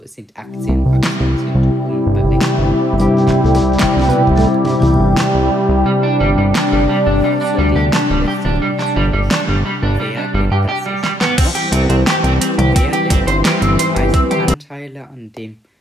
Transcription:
0.34 analog synth pad C3 G3 E4 G4
0.69 analog synth bass C2
0.86 analog synth bass C2
1.03 snare
1.20 analog synth bass C2
1.55 analog synth bass C2
2.07 analog synth bass G1
2.24 analog synth bass G1
2.41 snare
2.58 analog synth bass G1
2.93 analog synth bass G1
3.27 snare
3.45 analog synth bass C2
3.62 analog synth bass C2
3.79 snare
3.97 analog synth bass C2
4.31 analog synth bass C2
4.83 analog synth bass C2
5.00 analog synth bass G1
5.17 snare
5.34 analog synth bass C2
5.69 analog synth bass C2
5.86 clean electric guitar G3, analog synth pad D4
6.03 clean electric guitar D4
6.20 analog synth bass G1, clean electric guitar G3
6.38 analog synth bass G1, clean electric guitar G3
6.55 clean electric guitar D4, snare
6.72 analog synth bass G1, clean electric guitar G3
6.89 clean electric guitar G3
7.07 analog synth bass G1, clean electric guitar D4
7.24 clean electric guitar G3
7.41 clean electric guitar D4
7.58 analog synth bass D2, clean electric guitar G3
7.76 analog synth bass D2, clean electric guitar G4
7.93 clean electric guitar D4, snare
8.10 analog synth bass D1, clean electric guitar G3
8.28 clean electric guitar G4
8.45 analog synth bass D1, clean electric guitar D4
8.62 clean electric guitar G3
8.79 clean electric guitar D4, snare
8.96 analog synth bass G1, clean electric guitar G3
9.13 analog synth bass G1, clean electric guitar G3
9.31 clean electric guitar D4, snare
9.48 analog synth bass G1, clean electric guitar G3
9.65 clean electric guitar G3
9.83 analog synth bass G1, clean electric guitar D4
10.00 clean electric guitar G3
10.17 clean electric guitar D4
10.34 analog synth bass G1, clean electric guitar G3
10.51 analog synth bass G2, clean electric guitar G4
10.69 clean electric guitar G4
10.86 clean electric guitar G3
11.03 clean electric guitar G3, snare
11.20 clean electric guitar B3, snare
11.38 analog synth pad E3 G3 C4 G4, clean electric guitar C4, kick, closed hi-hat, crash
11.55 clean electric guitar G4, closed hi-hat
11.72 analog synth bass C2, clean electric guitar C4, closed hi-hat
11.89 analog synth bass C2, clean electric guitar C4, closed hi-hat
12.07 clean electric guitar G4, snare, closed hi-hat
12.24 analog synth bass C2, clean electric guitar C4, closed hi-hat
12.41 clean electric guitar C4, closed hi-hat
12.58 analog synth bass C2, clean electric guitar G4, closed hi-hat, mid tom
12.76 clean electric guitar C4, kick, closed hi-hat
12.93 clean electric guitar G4, closed hi-hat
13.10 analog synth bass G1, clean electric guitar C4, kick, closed hi-hat
13.27 analog synth bass G1, clean electric guitar C5, closed hi-hat
13.44 clean electric guitar G4, snare, closed hi-hat
13.62 analog synth bass G1, clean electric guitar C4, closed hi-hat
13.79 clean electric guitar C5, closed hi-hat
13.96 analog synth bass G1, clean electric guitar G4, closed hi-hat
14.14 clean electric guitar C4, kick, closed hi-hat
14.31 clean electric guitar G4, closed hi-hat, mid tom
14.48 analog synth bass C2, clean electric guitar C4, closed hi-hat, mid tom

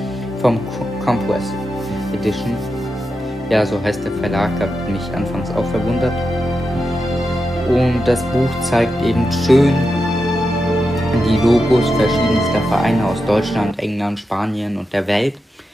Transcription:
Already playing: grand piano C2 C4, double bass section C2, cello section C2, harp C3 C4 D4 G4, viola section G3 C4, french horn section D4 G4, violin section D4 G4 E5, flute section G4
0.26 flute section F4, grand piano G4, violin section D5
0.68 grand piano C5, flute section C5, violin section A5
1.09 grand piano D5
1.50 grand piano G4
1.89 grand piano C2, flute section C5, violin section G5
2.31 grand piano C4
2.51 flute section G4, violin section E5
2.71 grand piano G4, flute section A4, violin section F5
3.10 flute section G4, grand piano C5, violin section E5
3.50 grand piano D5
3.90 flute section F4, grand piano G4, violin section D5
4.14 harp F2
4.18 harp C4
4.23 harp F3
4.30 double bass section F1, grand piano F2, cello section F2, viola section F3 C4, french horn section F3 C4, violin section F4 G4 D5, flute section F4
4.71 grand piano C4
5.14 grand piano F3, flute section E4, violin section C5
5.55 grand piano C5, flute section C5, violin section G5
5.97 grand piano F5
6.36 grand piano F4
6.75 grand piano F2, flute section C5, violin section F5
7.16 grand piano C4
7.56 grand piano F4, flute section G4, violin section E5
7.95 grand piano C5, flute section C5, violin section F5
8.35 grand piano F5
8.75 grand piano F4
8.97 harp F2
9.02 harp A#3
9.06 harp D4
9.13 double bass section F1, grand piano F2, cello section F2, french horn section A#2 D4, viola section F3 C4, violin section D4 A4 A5, flute section D5
9.54 grand piano A#3, viola section A#3
9.93 grand piano F4, viola section A4
10.34 viola section D3, grand piano A#3, violin section F4 A4
10.75 grand piano D5
10.96 flute section D5, violin section A#5
11.15 grand piano F4, flute section E5, violin section C6
11.36 flute section F5, violin section D6
11.56 grand piano F2, viola section A3, violin section F4 C6, flute section E5
11.97 grand piano A#3, violin section E4
12.37 violin section D4, grand piano F4
12.77 viola section D3 A#3, violin section D4 G4 A#5, grand piano A#4, flute section D5
13.19 grand piano D5
13.59 grand piano F4

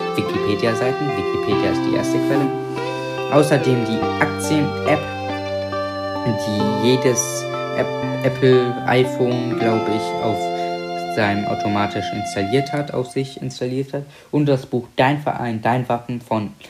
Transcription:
Already playing: clean electric guitar F3 C4 F4 G4, lead electric guitar A4
0.26 clean electric guitar F4, lead electric guitar G4
0.67 clean electric guitar G4
1.09 clean electric guitar F4
1.51 clean electric guitar C3 G4, lead electric guitar E4
1.93 clean electric guitar E4
2.35 clean electric guitar G4
2.76 clean electric guitar E4, lead electric guitar C5
3.18 clean electric guitar G4
3.60 clean electric guitar E4
3.65 lead electric guitar A#4
4.02 clean electric guitar G2 G4, lead electric guitar A#4
4.44 clean electric guitar D4
4.86 clean electric guitar G4, lead electric guitar C5
5.29 clean electric guitar D4, lead electric guitar D5
5.72 clean electric guitar G4
6.15 clean electric guitar D4
6.59 clean electric guitar C3 A4
7.06 clean electric guitar F4
7.54 clean electric guitar A4
8.02 clean electric guitar C3
8.52 clean electric guitar G4
9.04 clean electric guitar D4
9.31 clean electric guitar E4
9.52 clean electric guitar F3
9.60 clean electric guitar C4, lead electric guitar F5
9.67 clean electric guitar F4
9.72 clean electric guitar A4

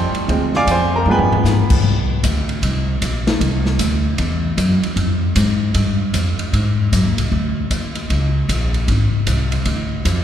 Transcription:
Already playing: upright bass F2, upright piano F3 G3 C#4 C5 G5 A5 C6
0.14 muted upright bass stroke, ride
0.28 upright bass D2, upright piano F3 G#3 C4, kick, ride
0.54 upright piano D5 F5 G#5 D6, snare
0.67 upright bass F2, kick, hi-hat pedal, ride
0.71 upright piano C5 F5 G#5 C6
0.96 upright piano A#4 A#5
1.06 upright bass G2, upright piano F3 G#3 B3
1.11 upright piano B4 G5 G#5 B5
1.18 upright bass F2, floor tom
1.31 upright bass D2, floor tom
1.44 upright bass G#2, snare, hi-hat pedal
1.70 kick, crash
1.84 upright bass C2, kick
2.23 upright bass D2, kick, hi-hat pedal, ride
2.49 ride
2.62 upright bass C2, kick, ride
3.01 upright bass A#1, kick, hi-hat pedal, ride
3.27 snare, ride
3.40 upright bass C2, kick, ride
3.65 snare
3.79 upright bass D2, kick, hi-hat pedal, ride
4.18 upright bass E2, kick, ride
4.57 upright bass F#2, kick, hi-hat pedal, ride
4.82 muted upright bass stroke, ride
4.96 upright bass F2, kick, ride
5.36 upright bass G#2, kick, hi-hat pedal, ride
5.74 upright bass G2, kick, ride
6.13 upright bass F2, kick, hi-hat pedal, ride
6.38 muted upright bass stroke, ride
6.53 upright bass G#2, kick, ride
6.92 upright bass F#2, kick, hi-hat pedal, ride
7.05 upright bass D#2
7.17 upright bass C2, ride
7.32 upright bass D2, kick
7.70 upright bass D#2, kick, hi-hat pedal, ride
7.95 ride
8.10 upright bass C#2, kick, ride
8.49 upright bass A#1, kick, hi-hat pedal, ride
8.74 ride
8.88 upright bass G#1, kick, ride
9.12 muted upright bass stroke
9.27 upright bass C2, kick, hi-hat pedal, ride
9.52 ride
9.65 upright bass D2, kick, ride
10.05 upright bass F2, kick, hi-hat pedal, ride

